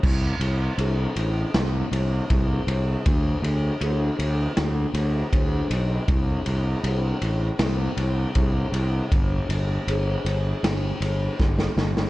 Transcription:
<<
  \new Staff \with { instrumentName = "Fingered electric bass" } { \clef bass \time 4/4 \key c \lydian \tempo 4 = 79 c,8 c,8 c,8 a,,8 c,8 c,8 c,8 c,8 | d,8 d,8 d,8 d,8 d,8 d,8 d,8 b,,8 | c,8 c,8 c,8 a,,8 c,8 c,8 c,8 c,8 | g,,8 g,,8 g,,8 g,,8 g,,8 g,,8 g,,8 g,,8 | }
  \new DrumStaff \with { instrumentName = "Drums" } \drummode { \time 4/4 <cymc bd>8 cymr8 cymr8 cymr8 <cymr sn>8 cymr8 <bd cymr>8 cymr8 | <bd cymr>8 cymr8 cymr8 cymr8 <cymr sn>8 cymr8 <bd cymr>8 cymr8 | <bd cymr>8 cymr8 cymr8 cymr8 <cymr sn>8 cymr8 <bd cymr>8 cymr8 | <bd cymr>8 cymr8 cymr8 cymr8 <cymr sn>8 cymr8 <bd sn>16 sn16 sn16 sn16 | }
>>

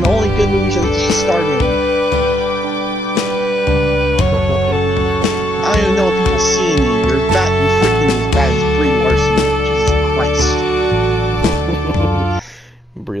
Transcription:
<<
  \new Staff \with { instrumentName = "String section" } { \time 4/4 \key d \major \tempo 4 = 58 << { <b' d'' d'''>1 | <a' cis'' cis'''>1 | <a' d'' d'''>1 | } \\ { g''1 | fis''2 e''2 | a''1 | } >> }
  \new Staff \with { instrumentName = "Alto saxophone" } { \time 4/4 \key d \major g'8. a'8. b'4 r8 b'4 | cis''8 a'8 a'2 a'4 | a'2 fis'4~ fis'16 r16 f'8 | }
  \new Staff \with { instrumentName = "Tine electric piano" } { \time 4/4 \key d \major g8 d'8 g8 d'8 g8 d'8 g8 d'8 | fis8 cis'8 fis'8 fis8 fis'8 cis'8 <fis a''>8 <cis' fis''>8 | fis4 <d' fis' a'>4 <d' fis' a'>4 <d' a'>4 | }
  \new Staff \with { instrumentName = "Steel-string acoustic guitar" } { \time 4/4 \key d \major <g, d g b d' g'>4 <g b d' g'>8 <g b d' g'>8 <g, d g b d' g'>4 <g b d' g'>8 <g b d' g'>8 | <fis, cis fis a cis' fis'>4 <fis a cis' fis'>8 <fis a cis' fis'>8 <fis, cis fis a cis' fis'>4 <fis a cis' fis'>8 <fis a cis' fis'>8 | <d fis a d' fis'>8 <a d' fis'>8 <fis a d' fis'>8 <a d' fis'>8 <d fis a d' fis'>4 <fis a d' fis'>8 <a d'>8 | }
  \new Staff \with { instrumentName = "Fingered electric bass" } { \clef bass \time 4/4 \key d \major g,,2.~ g,,8 cis,8 | fis,,2. fis,,8 a,,8 | d,8. cis,8. d,4 a,,8 d,8 fis,8 | }
  \new DrumStaff \with { instrumentName = "Drums" } \drummode { \time 4/4 <bd tomfh>8. tomfh16 sn8 <bd tomfh>8 tomfh4 sn8 tomfh8 | <bd tomfh>8. tomfh16 sn8 <bd tomfh>8 <bd tomfh>8 bd16 tomfh16 sn8 sn16 sn16 | <cymc bd tomfh>8. tomfh16 sn8 <bd tomfh>8 tomfh4 sn8 tomfh8 | }
>>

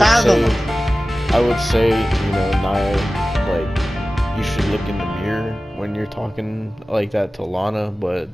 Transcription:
<<
  \new Staff \with { instrumentName = "Upright piano" } { \time 4/4 \key d \minor \tempo 4 = 145 d''4 r8 a'4. r8 f''8~ | f''8 g''4 f''8 g''8 g''4 a''8 | d''2. r4 | r1 |
r1 | }
  \new Staff \with { instrumentName = "Clean electric guitar" } { \time 4/4 \key d \minor bes'8 a'8 g'8 f'8 f'8 a'8 g'8 f'8 | bes'8 a'8 g'8 f'8 f'8 a'8 g'8 f'8 | bes'8 a'8 g'8 f'8 f'8 a'8 g'8 f'8 | f'2. r4 |
r1 | }
  \new Staff \with { instrumentName = "Steel-string acoustic guitar" } { \time 4/4 \key d \minor <d f a d'>4. <d f a d'>4 <d f a d'>8 <d f a d'>8 <d f a d'>8 | <g, d g bes d' a'>4. <g bes d' a'>4 <g bes d' a'>8 <g bes d' a'>8 <g bes d' a'>8 | <g, d g bes d' a'>4. <g bes d' a'>4 <g bes d' a'>8 <g bes d' a'>8 <g bes d' a'>8 | <d f a d'>1~ |
<d f a d'>1 | }
  \new Staff \with { instrumentName = "Picked electric bass" } { \clef bass \time 4/4 \key d \minor d,8 r16 d,16 d,8 d,8 d,8 d,8 d,8 d,8 | g,,8 r16 g,,16 r8 g,,8 g,,8 g,,8 g,,8 g,,8 | g,,8 r16 g,,16 g,,8 g,,8 g,,8 g,,8 g,,8 g,,8 | d,1~ |
d,1 | }
  \new DrumStaff \with { instrumentName = "Drums" } \drummode { \time 4/4 <hh bd>8 hho8 <hh bd sn>8 hho8 <hh bd>8 hho8 <hh bd sn>8 hho8 | <hh bd>8 hho8 <hh bd sn>8 hho8 <hh bd>8 hho8 <bd sn>8 hho8 | <hh bd>4 <hh bd sn>4 <hh bd>4 <hh bd sn>4 | r4 r4 r4 r4 |
r4 r4 r4 r4 | }
>>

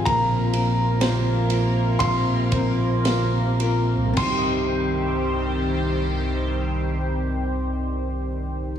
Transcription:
<<
  \new Staff \with { instrumentName = "Grand piano" } { \time 4/4 \key c \minor \tempo 4 = 52 bes''2 c'''4. r8 | c'''1 | }
  \new Staff \with { instrumentName = "Tine electric piano" } { \time 4/4 \key c \minor bes8 f'8 c''8 f'8 f''8 c''8 f''8 f'8 | <c, g, c' ees' g' ees''>1 | }
  \new Staff \with { instrumentName = "Steel-string acoustic guitar" } { \time 4/4 \key c \minor <bes c' f' bes'>8 <c' f' bes'>8 <bes c' f' bes'>4. <c' f' bes'>8 <bes c' f' bes'>8 <c' f' bes'>8 | <c g c' ees' g'>1 | }
  \new Staff \with { instrumentName = "Analog synth pad" } { \time 4/4 \key c \minor <c f bes f' bes'>1 | <ees g c' g' c''>1 | }
  \new Staff \with { instrumentName = "Fingered electric bass" } { \clef bass \time 4/4 \key c \minor bes,,2 bes,,2 | c,1 | }
  \new DrumStaff \with { instrumentName = "Drums" } \drummode { \time 4/4 <bd cymr>8 cymr8 <cymr sn>8 cymr8 <bd cymr>8 <bd cymr>8 <cymr sn>8 cymr8 | <cymc bd>4 r4 r4 r4 | }
>>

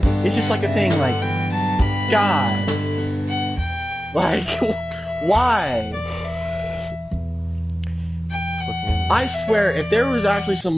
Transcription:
<<
  \new Staff \with { instrumentName = "Fiddle" } { \time 6/8 \key e \dorian \tempo 4. = 68 r8 fis''8 e''8 fis''8 g''8 a''8 | b''2 r8 fis''8 | g''4 fis''8 e''4 e''8 | fis''4 d''8 e''4 r8 |
r2 g''8 fis''8~ | fis''8. e''16 cis''8 d''4 fis''8 | }
  \new Staff \with { instrumentName = "Steel-string acoustic guitar" } { \time 6/8 \key e \dorian << { <d b d' g'>8 d'4. b4 | g'8 b16 d'4~ d'16 b4 | r2. | r2. |
r2. | r2. | } \\ { g,4. d4. | g,4. d4. | r2. | r2. |
r2. | r2. | } >> }
  \new Staff \with { instrumentName = "Cello" } { \clef bass \time 6/8 \key e \dorian r8 d8 cis8 d8 e8 fis8 | g2 r4 | r2. | r2. |
r2. | r2. | }
  \new Staff \with { instrumentName = "Upright bass" } { \clef bass \time 6/8 \key e \dorian g,2. | g,2. | e,2. | e,2. |
e,2. | e,2. | }
  \new DrumStaff \with { instrumentName = "Drums" } \drummode { \time 6/8 <bd cymr>8 cymr8 cymr8 <cymr sn>8 cymr8 cymr8 | <bd cymr>8 cymr8 cymr8 <cymr sn>8 cymr8 cymr8 | r4. r4. | r4. r4. |
r4. r4. | r4. r4. | }
>>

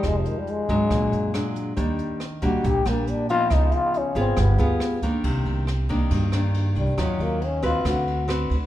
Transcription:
<<
  \new Staff \with { instrumentName = "Trombone" } { \time 4/4 \key ees \major \tempo 4 = 138 aes16 c16 ees16 g16 aes2. | r4. ges'8 g'8 bes8 d'8 f'8 | ees'8 f'8 des'8 c'8 b4.~ b16 r16 | \key c \minor r2. r8 g8 |
ges8 bes8 des'8 f'8 fis'4 r4 | }
  \new Staff \with { instrumentName = "Nylon-string guitar" } { \time 4/4 \key ees \major << { <aes ees' g'>4. <ges aes d'>4. <fis aes d'>4 | <g bes d'>4 r8 <g bes d'>4 <g bes d'>4 <f ces' ees'>8~ | <f ces' ees'>4. <ces' f' aes'>4 <b f' aes'>4 <ees bes d'>8~ | \key c \minor <ees bes d'>4 r8 <ees bes d'>4 <ees bes d'>4. |
<ges des' f'>4 r8 <c' ges' b'>4. <c' fis' b'>8 r8 | } \\ { f2 bes,2 | ees2 bes,2 | des2 g2 | c2 g,2 |
ees2 d2 | } >> }
  \new Staff \with { instrumentName = "Upright bass" } { \clef bass \time 4/4 \key ees \major f,,8 r4 aes,,8 bes,,8 fis,8 r4 | ees,8 r4 bes,,8 bes,,8 bes,,8 r4 | des,8 r4 aes,,8 g,,8 d,8 r4 | \key c \minor c,8 c,4. g,4. c,16 r16 |
ees,8 ees,4. d,4. d,16 r16 | }
  \new DrumStaff \with { instrumentName = "Drums" } \drummode { \time 4/4 <hh bd ss>8 hh8 hh8 <hh bd>8 <hh bd ss>8 hh8 <hh ss>8 hh8 | <hh bd>8 hh8 <hh ss>8 <hh bd>8 <hh bd>8 <hh ss>8 hh8 hh8 | <hh bd ss>8 hh8 hh8 hh8 <hh bd ss>8 hh8 <hh ss>8 <hh bd>8 | <bd cymr>8 cymr8 <cymr ss>8 <bd cymr>8 <bd cymr>8 <cymr ss>8 cymr8 cymr8 |
<bd cymr ss>8 cymr8 cymr8 <bd cymr>8 <bd cymr ss>8 cymr8 <cymr ss>8 cymr8 | }
>>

